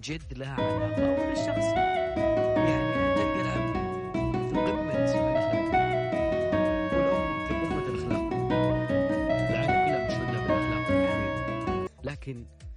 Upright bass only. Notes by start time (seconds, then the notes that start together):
0.58 A1
0.97 E2
1.37 A1
1.77 E2
2.16 A1
2.55 B1
2.95 F#2
3.35 B1
3.74 F#2
4.14 B1
4.54 E2
4.93 B1
5.34 E2
5.73 B1
6.13 E2
6.52 F#2
6.92 C#2
7.31 F#2
7.71 C#2
7.91 D#2
8.11 C#2
8.31 B1
8.50 B1
8.90 F#2
9.30 B1
9.69 F#2
10.09 B1
10.48 B1
10.88 F#2
11.27 B1
11.66 F#2